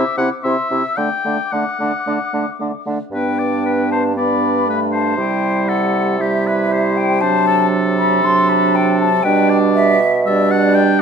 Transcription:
0.00 0.17 E5 medium
0.00 0.45 D6 medium
0.17 0.29 C3 medium
0.17 0.29 C4 medium
0.17 0.30 E4 medium
0.17 0.29 F#5 medium
0.44 0.57 C3 soft
0.44 0.56 C4 soft
0.44 0.56 E4 soft
0.44 0.98 E5 medium
0.44 0.70 C6 medium
0.70 0.83 C3 medium
0.70 0.83 C4 soft
0.70 0.83 E4 soft
0.70 0.96 E6 medium
0.97 1.10 D3 medium
0.97 1.10 A3 soft
0.97 1.10 D4 soft
0.97 1.54 G5 medium
0.97 2.83 D6 medium
1.25 1.37 D3 soft
1.25 1.37 A3 soft
1.25 1.39 D4 soft
1.52 1.65 D3 soft
1.52 1.65 A3 soft
1.52 1.66 D4 soft
1.52 2.60 F#5 medium
1.79 1.92 D3 soft
1.79 1.91 A3 soft
1.79 1.93 D4 soft
2.06 2.19 D3 soft
2.06 2.18 A3 soft
2.06 2.19 D4 soft
2.33 2.46 D3 soft
2.33 2.45 A3 soft
2.33 2.46 D4 soft
2.60 2.73 D3 soft
2.60 2.72 A3 soft
2.60 2.72 D4 soft
2.86 2.99 D3 soft
2.86 2.98 A3 soft
2.86 2.99 D4 soft
3.11 5.13 G2 medium
3.11 4.12 B3 soft
3.11 4.12 D4 medium
3.11 3.41 B4 soft
3.11 3.93 G5 medium
3.39 3.65 D5 medium
3.66 3.91 B4 soft
3.91 4.03 C5 soft
3.91 4.16 A5 medium
4.16 4.69 B3 soft
4.16 5.19 D4 soft
4.16 4.67 D5 medium
4.16 4.92 B5 medium
4.68 5.18 A3 soft
4.68 4.81 B4 soft
4.92 5.71 C5 medium
4.92 5.18 A5 medium
5.17 9.26 C3 medium
5.17 6.18 G3 soft
5.17 6.19 E4 medium
5.17 5.66 G5 medium
5.67 6.22 A4 medium
5.67 6.18 F#5 medium
6.19 7.23 G3 medium
6.19 7.24 E4 medium
6.19 6.48 G4 soft
6.19 6.98 E5 medium
6.47 6.74 B4 medium
6.73 7.21 C5 medium
6.97 7.22 G5 medium
7.21 8.24 F#3 medium
7.21 8.23 D4 medium
7.21 7.46 C5 medium
7.21 7.66 A5 medium
7.47 9.21 A4 medium
7.98 8.25 B5 medium
8.23 9.23 F#3 medium
8.23 9.08 D4 medium
8.23 8.50 C6 medium
8.49 8.76 B5 medium
8.75 8.99 G5 medium
8.99 9.24 A5 loud
9.23 10.98 B2 medium
9.23 9.97 G3 medium
9.23 9.97 D4 medium
9.23 9.51 B4 medium
9.23 9.57 G5 loud
9.50 9.99 D5 medium
9.75 10.29 E5 loud
10.26 11.01 G3 medium
10.26 11.01 D4 medium
10.26 11.01 D5 medium
10.26 10.53 E5 medium
10.51 10.77 F#5 medium
10.75 11.01 G5 medium

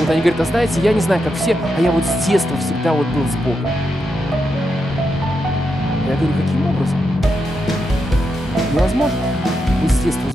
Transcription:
0.06 0.35 E1 medium
0.06 1.64 E2 medium
0.06 1.62 B2 medium
0.06 1.64 E3 medium
0.06 1.65 G#3 medium
0.06 1.64 B3 medium
0.06 1.65 G#4 medium
0.06 0.76 D#5 medium
0.41 0.69 G#1 medium
0.74 0.93 B1 medium
0.74 0.90 C#5 medium
0.88 0.96 A4 medium
0.96 1.31 E2 medium
0.96 1.43 B4 medium
1.30 1.59 A#1 medium
1.40 1.64 E5 medium
1.63 1.73 B1 medium
1.63 3.65 B2 medium
1.63 3.65 F#3 medium
1.63 3.66 B3 medium
1.63 3.66 D#4 medium
1.63 3.67 F#4 medium
1.63 1.87 D#5 medium
1.84 2.14 B1 medium
1.84 2.06 E5 loud
2.08 2.31 E5 medium
2.20 2.48 E2 medium
2.30 3.39 F#5 medium
2.54 2.73 F#2 medium
2.77 3.11 B2 medium
3.10 3.38 A1 medium
3.43 3.53 B1 medium
3.64 3.94 F#1 medium
3.64 7.21 F#2 medium
3.64 7.22 C#3 medium
3.64 7.22 F#3 medium
3.64 7.23 A3 medium
3.64 7.24 C#4 medium
3.64 7.24 F#4 medium
3.64 4.28 E5 medium
3.99 4.28 A1 medium
4.32 4.52 C#2 medium
4.32 4.56 D#5 medium
4.53 4.91 F#2 medium
4.53 5.00 C#5 medium
4.90 5.18 E1 medium
4.98 5.22 E5 medium
5.22 5.32 F#1 medium
5.22 5.45 A5 loud
5.44 5.74 F#1 medium
5.44 5.86 F#5 loud
5.79 6.07 A1 medium
5.90 6.75 F#5 medium
6.12 6.31 C#2 medium
6.34 6.69 F#2 medium
6.68 6.77 E1 medium
6.79 6.99 F#1 medium
7.01 7.21 E1 medium
7.21 7.52 E1 medium
7.21 8.78 E2 medium
7.21 8.76 B2 medium
7.21 8.78 E3 medium
7.21 8.79 G#3 medium
7.21 8.78 B3 medium
7.21 8.80 G#4 medium
7.21 7.86 D#5 medium
7.21 kick loud
7.21 open hi-hat medium
7.45 open hi-hat soft
7.57 7.85 G#1 medium
7.68 snare loud
7.68 open hi-hat medium
7.88 8.09 B1 medium
7.88 7.94 C#5 medium
7.88 kick medium
7.88 open hi-hat medium
8.11 8.47 E2 medium
8.11 8.58 B4 medium
8.11 kick loud
8.11 open hi-hat medium
8.34 open hi-hat soft
8.45 8.74 A1 medium
8.55 8.79 E5 medium
8.55 snare loud
8.55 open hi-hat medium
8.68 snare soft
8.77 8.88 B1 medium
8.77 10.32 B2 medium
8.77 10.32 F#3 medium
8.77 10.32 B3 medium
8.77 10.32 D#4 medium
8.77 10.32 F#4 medium
8.77 9.01 D#5 medium
8.77 kick medium
8.77 open hi-hat soft
9.00 9.30 B1 medium
9.00 9.20 E5 loud
9.00 open hi-hat medium
9.22 9.43 E5 medium
9.22 open hi-hat soft
9.34 9.62 E2 medium
9.44 10.32 F#5 medium
9.44 snare loud
9.44 open hi-hat medium
9.67 9.86 F#2 medium
9.67 kick medium
9.67 open hi-hat medium
9.89 10.25 B2 medium
9.89 kick loud
9.89 open hi-hat medium
10.11 open hi-hat soft
10.23 10.32 A1 medium

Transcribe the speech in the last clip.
вот они говорят, а знаете, я не знаю, как все, а я вот с детства всегда вот был с Богом. А я говорю, каким образом? Невозможно быть с детства с